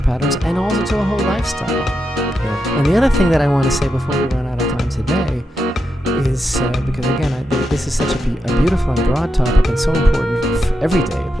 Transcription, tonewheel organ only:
0.21 0.34 G#3 medium
0.21 0.35 C#4 medium
0.21 0.35 F4 medium
0.21 0.35 G#4 loud
0.70 0.83 A#3 medium
0.70 0.83 C#4 medium
0.70 0.84 F4 medium
0.70 0.84 A#4 medium
1.19 1.32 A#3 medium
1.19 1.32 C#4 medium
1.19 1.32 F4 medium
1.19 1.32 A#4 medium
1.68 1.80 A#3 medium
1.68 1.81 D#4 medium
1.68 1.81 F#4 medium
1.68 1.81 A#4 loud
2.17 2.29 A#3 medium
2.17 2.29 D#4 medium
2.17 2.30 F#4 medium
2.17 2.30 A#4 loud
2.65 2.78 A#3 medium
2.65 2.78 C#4 medium
2.65 2.78 F4 medium
2.65 2.78 A#4 medium
3.13 3.26 A#3 medium
3.13 3.26 C#4 medium
3.13 3.27 F4 medium
3.13 3.27 A#4 loud
3.62 3.75 G#3 medium
3.62 3.75 C#4 medium
3.62 3.75 F4 medium
3.62 3.76 G#4 medium
4.10 4.23 G#3 medium
4.10 4.24 C#4 medium
4.10 4.24 F4 medium
4.10 4.24 G#4 loud
4.59 4.72 A#3 medium
4.59 4.72 C#4 medium
4.59 4.73 F4 medium
4.59 4.73 A#4 loud
5.08 5.21 A#3 medium
5.08 5.21 C#4 medium
5.08 5.21 F4 medium
5.08 5.22 A#4 loud
5.57 5.70 A#3 medium
5.57 5.70 D#4 medium
5.57 5.70 F#4 medium
5.57 5.70 A#4 loud
6.05 6.18 A#3 medium
6.05 6.18 D#4 medium
6.05 6.19 F#4 medium
6.05 6.19 A#4 loud
6.54 6.67 A#3 medium
6.54 6.67 C#4 medium
6.54 6.67 F4 medium
6.54 6.67 A#4 loud
7.03 7.16 A#3 medium
7.03 7.16 C#4 medium
7.03 7.16 F4 medium
7.03 7.16 A#4 medium
7.51 7.64 G#3 medium
7.51 7.64 C#4 medium
7.51 7.64 F4 medium
7.51 7.65 G#4 medium
8.00 8.13 G#3 medium
8.00 8.13 C#4 medium
8.00 8.13 F4 medium
8.00 8.13 G#4 loud
8.48 8.61 A#3 medium
8.48 8.61 C#4 medium
8.48 8.62 F4 medium
8.48 8.62 A#4 medium
8.97 9.10 A#3 medium
8.97 9.10 C#4 medium
8.97 9.10 F4 medium
8.97 9.10 A#4 loud
9.45 9.58 A#3 medium
9.45 9.58 D#4 medium
9.45 9.59 F#4 medium
9.45 9.59 A#4 medium
9.94 10.07 A#3 medium
9.94 10.07 D#4 medium
9.94 10.07 F#4 medium
9.94 10.07 A#4 medium
10.43 10.56 A#3 medium
10.43 10.56 C#4 medium
10.43 10.56 F4 medium
10.43 10.56 A#4 loud
10.91 11.04 A#3 medium
10.91 11.04 C#4 medium
10.91 11.04 F4 medium
10.91 11.04 A#4 loud

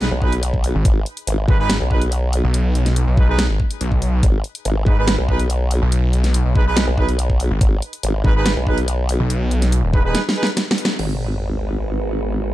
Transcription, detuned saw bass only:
0.75 0.83 G#1 loud
1.48 1.79 G#1 loud
2.44 3.05 B1 loud
3.07 3.48 B1 loud
3.49 3.58 G#1 loud
3.81 4.21 B1 loud
4.86 5.17 G#1 loud
5.82 6.43 B1 loud
6.45 6.86 B1 loud
7.51 7.59 G#1 loud
8.24 8.55 G#1 medium
9.20 9.82 B1 loud
9.83 10.15 D#1 loud

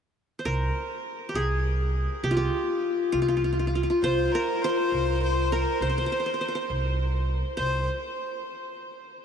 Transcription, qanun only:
0.39 1.45 C5 medium
0.45 1.58 A#4 medium
1.29 1.41 G4 medium
1.35 2.30 G#4 medium
2.24 2.36 G4 medium
2.31 3.12 F4 medium
2.37 3.62 G4 medium
3.12 3.21 F4 medium
3.22 3.28 F4 medium
3.28 3.36 F4 medium
3.37 3.44 F4 soft
3.44 3.52 F4 soft
3.53 3.59 F4 soft
3.59 3.67 F4 soft
3.67 3.75 F4 soft
3.75 3.83 F4 medium
3.83 3.90 F4 soft
3.90 5.24 F4 medium
4.04 4.64 C5 medium
4.35 5.48 A#4 medium
4.64 5.70 C5 medium
5.52 6.65 A#4 medium
5.82 5.88 C5 medium
5.90 5.96 C5 medium
5.98 6.04 C5 medium
6.06 6.11 C5 medium
6.12 6.18 C5 medium
6.20 6.25 C5 soft
6.26 6.33 C5 medium
6.34 6.40 C5 soft
6.41 6.47 C5 medium
6.48 6.54 C5 medium
6.55 6.62 C5 medium
7.57 7.86 C5 medium

